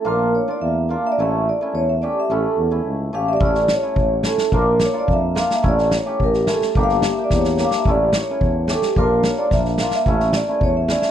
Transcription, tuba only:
\new Staff \with { instrumentName = "Tuba" } { \clef bass \time 2/4 \tempo 4 = 108 bes,,4 e,4 | a,,4 e,4 | a,,8 e,8 cis,8 a,,8 | a,,4 a,,4 |
bes,,4 f,4 | a,,4 a,,4 | g,,4 e,4 | a,,4 e,4 |
bes,,4 bes,,4 | a,,4 e,4 | }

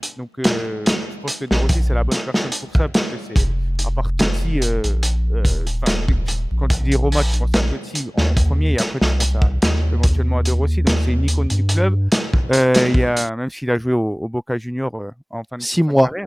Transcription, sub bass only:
\new Staff \with { instrumentName = "Sub bass" } { \clef bass \time 4/4 \key ees \major \tempo 4 = 72 r4. r16 bes,,8. r4. | f,,4.~ f,,16 bes,,8. ees,,4~ ees,,16 bes,,16~ | bes,,4~ bes,,16 r8 ees,8. r16 c,8. ees,8~ | ees,4.~ ees,16 g,8. r4. | }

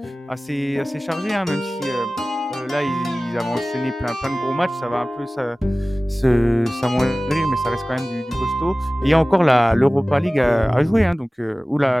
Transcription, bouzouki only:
\new Staff \with { instrumentName = "Bouzouki" } { \time 4/4 \key c \minor \tempo 4 = 87 r4. g'16 aes'16 bes'8 c''8 aes'8 g'16 f'16~ | f'16 ees'8 d'16 ees'8. g'16 f'4. r8 | r4. g'16 aes'16 b'8 c''8 g'8 b'8 | c''2. r4 | }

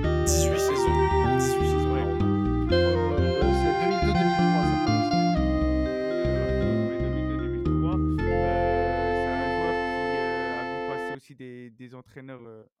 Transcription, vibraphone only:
\new Staff \with { instrumentName = "Vibraphone" } { \time 11/8 \key f \mixolydian \tempo 4 = 122 f'4 g'8 f'8 g'8 f'4 ees'8 f'8 ees'4 | f'4 g'8 f'8 g'8 f'4 d'8 ees'8 d'4 | ees'4 g'8 f'8 g'8 f'4 ees'8 f'8 ees'4 | <f' a' c'' f''>1~ <f' a' c'' f''>4. | }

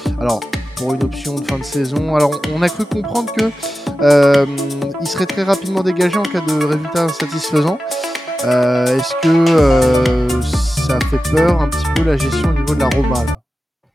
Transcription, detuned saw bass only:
\new Staff \with { instrumentName = "Detuned saw bass" } { \clef bass \time 4/4 \key d \minor \tempo 4 = 126 r8 d,16 d,16 r8 d,16 d,16 r8 a,,16 d,16 r8 d,16 d,16 | r8 a,,16 a,,16 r8 a,,16 a,,16 r8 a,,16 a,,16 r8 a,,16 a,,16 | r8 a,,16 a,,16 r8 a,,16 a,,16 r8 a,,16 a,,16 r8 a,,16 a,,16 | r8 a,,16 a,,16 r8 a,,16 a,,16 r8 a,,16 a,,16 r8 a,,16 a,,16 |
r8 a,,16 a,,16 r8 a,,16 a,,16 r8 a,16 g,,16 r4 | r8 d,16 d,16 r8 d,16 d,16 r8 d,16 d,16 r8 d,16 d,16 | r8 d,16 d,16 r8 d,16 d,16 r8 d,16 d,16 r8 d,16 d,16 | }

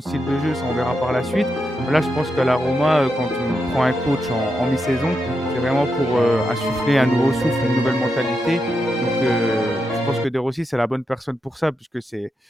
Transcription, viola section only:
\new Staff \with { instrumentName = "Viola section" } { \time 4/4 \key bes \dorian \tempo 4 = 71 << { aes'8 bes'8 aes'8 g'8 f'4 c''4~ | c''2 a'2 | f'4 des'2 ees'8 f'8 | } \\ { c'4 bes4 c'4 c'8 bes8 | a8 a8 c'4 f'4 ees'8 ees'8 | des'4 des'8 f'8 ees'8 des'4. | } >> }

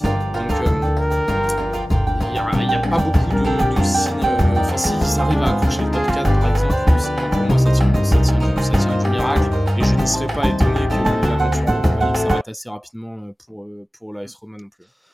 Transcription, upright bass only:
\new Staff \with { instrumentName = "Upright bass" } { \clef bass \time 4/4 \key g \minor \tempo 4 = 96 g,,8. d,16 d,4 g,,4 g,,8 a,,8 | \key bes \major bes,,8. f,16 bes,,8. bes,,16 f,8. f,16 f,8. f,16 | d,8. aes,16 d,8. d,16 g,,8. d,16 d,8. g,16 | c,8. g,16 c,8. c,16 g,8. g,16 g,8. c,16 |
a,,8. ees,16 a,,8. a,,16 d,8. a,,16 a,,8. a,,16 | }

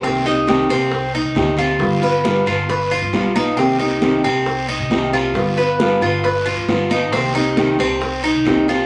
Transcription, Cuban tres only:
\new Staff \with { instrumentName = "Cuban tres" } { \time 4/4 \key c \minor \tempo 4 = 135 c'8 ees'4 c'4 ees'4 f'8~ | f'8 b'4 f'8 b'8 f'4 ees'8 | c'8 ees'4 c'4 ees'4 f'8~ | f'8 b'4 f'8 b'8 f'4 ees'8 |
c'8 ees'4 c'4 ees'4 f'8 | }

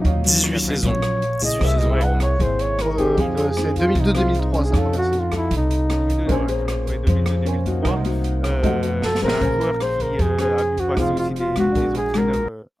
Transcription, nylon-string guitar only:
\new Staff \with { instrumentName = "Nylon-string guitar" } { \time 4/4 \key bes \minor \tempo 4 = 154 << { <fis cis' f'>8 <ges des' f'>4. <ges des' f'>4 r8 <bes e' aes'>8~ | <bes e' aes'>8 <bes e' gis'>4. <bes e' gis'>4. <c' dis' gis'>8~ | <c' dis' gis'>8 r8 <c' ees' aes'>4 r8 <c' ees' aes'>4. | <des' ees' a'>4. <ees' a'>4. <des' ees' a'>4 |
<des' aes' c''>8 <des' aes' c''>4. <des' aes' c''>4 r8 <bes ees' ges'>8~ | <bes ees' ges'>8 <bes ees' ges'>4. <a ees' ges'>4 r8 <des' aes' c''>8~ | <des' aes' c''>8 r8 <des' aes' c''>4 r8 <des' aes' c''>4. | <c' ees' aes'>4 r8 <aes d' ges'>4. <aes d' fis'>8 r8 | } \\ { ees2 bes,2 | c2 c2 | f2 c2 | f2 r2 |
bes2 f2 | c2 f2 | bes2 f2 | f2 bes,2 | } >> }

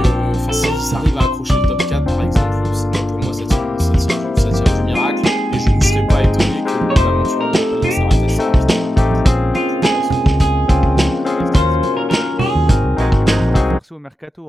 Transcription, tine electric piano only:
\new Staff \with { instrumentName = "Tine electric piano" } { \time 4/4 \key f \minor \tempo 4 = 105 << { r1 | r2. <g' e''>16 <e' c''>16 bes'16 <bes g'>16~ | <bes g'>16 r2. r8. | r1 |
r1 | r1 | } \\ { <c' d' f' a''>4. r2 <c' d' f' c''>8 | <bes d' f' a'>4. r8 <bes c' e' g'>4 r4 | <aes c' ees' g''>4. r4 <aes c' ees' g''>4 <aes c' ees' g'>8 | <a c' ees' g'>4. r4 <a c' ees' a'>4 <a c' ees' g'>8 |
<c' des' f' aes'>4. r4 <c' des' f' g''>4 <c' des' f' aes'>8 | <des' f' ges' bes'>4. r8 <c' ees' ges' bes'>8 <c' ees' ges' c''>4 <c' ees' ges' aes'>8 | } >> }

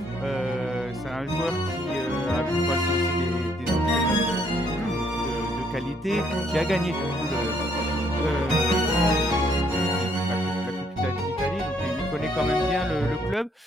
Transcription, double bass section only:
\new Staff \with { instrumentName = "Double bass section" } { \clef bass \time 3/4 \key ees \minor \tempo 4 = 149 bes,,2~ bes,,8 r8 | ees,8 ges,8 f,8 ees,8 des,8 ees,8 | f,2~ f,8 r8 | ees,4 ges,,4 aes,,4 |
bes,,2~ bes,,8 r8 | ees,2. | d,2. | \key fis \major dis,4 b,,4 cis,4 |
fis,2~ fis,8 r8 | fis,,8 fis,,8 fis,,8 fis,,8 fis,,8 fis,,8 | ais,,8 ais,,8 ais,,8 ais,,8 ais,,8 ais,,8 | }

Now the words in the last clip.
Euh, c'est un joueur qui euh, a vu passer aussi des, des entraîneurs euh, de, de, qualité, qui a gagné du coup le, euh, des, des, la coupe la coupe d'Italie. Donc il connaît quand même bien le, le club.